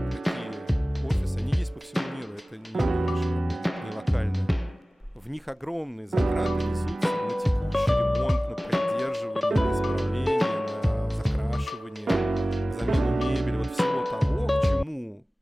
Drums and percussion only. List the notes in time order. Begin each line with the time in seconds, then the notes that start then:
0.11 closed hi-hat
0.24 snare, clap, closed hi-hat, maracas
0.53 closed hi-hat
0.67 kick, closed hi-hat, maracas
0.96 closed hi-hat
1.10 kick, closed hi-hat, maracas
1.38 closed hi-hat
1.52 kick, closed hi-hat, maracas
1.81 closed hi-hat
1.95 snare, clap, closed hi-hat, maracas
2.22 closed hi-hat
2.37 closed hi-hat, maracas
2.65 closed hi-hat
2.79 kick, closed hi-hat, maracas
3.08 closed hi-hat, high woodblock
3.22 closed hi-hat, maracas
3.50 closed hi-hat
3.63 snare, clap, closed hi-hat, maracas
3.92 closed hi-hat
4.07 kick, closed hi-hat, maracas
4.35 closed hi-hat
4.49 kick, snare
6.17 kick, closed hi-hat, maracas
6.46 closed hi-hat, high woodblock
6.59 closed hi-hat, maracas
6.88 closed hi-hat
7.01 snare, clap, closed hi-hat, maracas
7.29 closed hi-hat
7.45 kick, closed hi-hat, maracas
7.72 closed hi-hat
7.86 kick, closed hi-hat, maracas
8.15 closed hi-hat, high woodblock
8.29 kick, closed hi-hat, high woodblock, maracas
8.58 snare, closed hi-hat
8.72 snare, clap, closed hi-hat, maracas
8.99 closed hi-hat
9.14 closed hi-hat, maracas
9.41 closed hi-hat
9.56 kick, closed hi-hat, maracas
9.84 closed hi-hat, high woodblock
9.97 closed hi-hat, maracas
10.26 closed hi-hat
10.38 snare, clap, closed hi-hat, maracas
10.68 closed hi-hat
10.82 kick, closed hi-hat, maracas
11.10 closed hi-hat
11.24 kick, closed hi-hat, maracas
11.53 closed hi-hat, high woodblock
11.67 closed hi-hat, high woodblock, maracas
11.96 closed hi-hat
12.09 snare, clap, closed hi-hat, maracas
12.37 closed hi-hat
12.51 closed hi-hat, maracas
12.79 closed hi-hat
12.93 kick, closed hi-hat, maracas
13.21 closed hi-hat, high woodblock
13.35 closed hi-hat, maracas
13.64 closed hi-hat
13.76 snare, clap, closed hi-hat, maracas
14.06 closed hi-hat
14.21 kick, closed hi-hat, maracas
14.49 closed hi-hat
14.63 kick, closed hi-hat, maracas